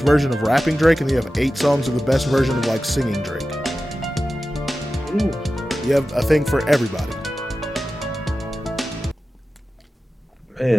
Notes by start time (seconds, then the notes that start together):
Already playing: D3 F3 A#3 F4 A4 D5
0.06 F2 F5, kick, closed hi-hat
0.19 closed hi-hat
0.32 C5, closed hi-hat
0.44 F2, closed hi-hat
0.57 D5, snare, closed hi-hat, tambourine
0.70 F2, closed hi-hat
0.83 F3, kick, closed hi-hat
0.96 closed hi-hat
1.09 F2, kick, closed hi-hat
1.22 closed hi-hat
1.35 A2, kick, closed hi-hat
1.48 closed hi-hat
1.60 F2 A#3 F4 A4 D5, snare, closed hi-hat, tambourine
1.73 closed hi-hat
1.86 C2 A#3 F4 A4 D5, closed hi-hat
1.99 closed hi-hat
2.11 D2 D3 F3 A3 F4 A4 D5, kick, closed hi-hat, crash
2.25 closed hi-hat
2.36 D2 C5, kick, closed hi-hat
2.49 F4 A4 A#4 D5, closed hi-hat
2.62 D5, snare, closed hi-hat, tambourine
2.76 closed hi-hat
2.89 C2, kick, closed hi-hat
3.00 C5, closed hi-hat
3.13 D5, closed hi-hat
3.27 F4 A4 C5, closed hi-hat
3.40 D2, closed hi-hat
3.52 D#5, closed hi-hat
3.64 F2 F5, snare, closed hi-hat, tambourine
3.78 closed hi-hat
3.91 C2, closed hi-hat
4.02 F5, closed hi-hat
4.16 D2 D3 F4 A4 F5, kick, closed hi-hat
4.30 closed hi-hat
4.43 closed hi-hat
4.55 D2 F4 A4 D5, closed hi-hat
4.68 snare, closed hi-hat, tambourine
4.81 D2, closed hi-hat
4.94 D3, kick, closed hi-hat
5.07 closed hi-hat
5.18 A2 D5, kick, closed hi-hat
5.32 F4 A4 C5, closed hi-hat
5.45 A1, kick, closed hi-hat
5.56 A#4, closed hi-hat
5.70 D2 A4, snare, closed hi-hat, tambourine
5.84 closed hi-hat
5.96 G1, closed hi-hat
6.09 closed hi-hat
6.21 A1 A2 C#3 E3 E4 A4 C#5, kick, closed hi-hat
6.35 closed hi-hat
6.47 A1 B4, kick, closed hi-hat
6.59 E4 A4 C#5, closed hi-hat
6.73 snare, closed hi-hat, tambourine
6.86 closed hi-hat
6.99 G1, kick, closed hi-hat
7.10 C#5, closed hi-hat
7.24 B4, closed hi-hat
7.36 E4 A4 C#5, closed hi-hat
7.50 A1, closed hi-hat
7.62 C#5, closed hi-hat
7.75 A#1 D#5, snare, closed hi-hat, tambourine
7.89 closed hi-hat
8.01 G#1 C#5, closed hi-hat
8.15 closed hi-hat
8.26 A1 A2 E4 A4 C#5, kick, closed hi-hat
8.40 closed hi-hat
8.53 closed hi-hat
8.65 A1 E4 A4 E5, closed hi-hat
8.79 snare, closed hi-hat, tambourine
8.91 A1, closed hi-hat
9.04 A2, kick, closed hi-hat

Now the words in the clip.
version of rapping Drake, and then you have eight songs of the best version of like singing Drake. Ooh. You have a thing for everybody. Man,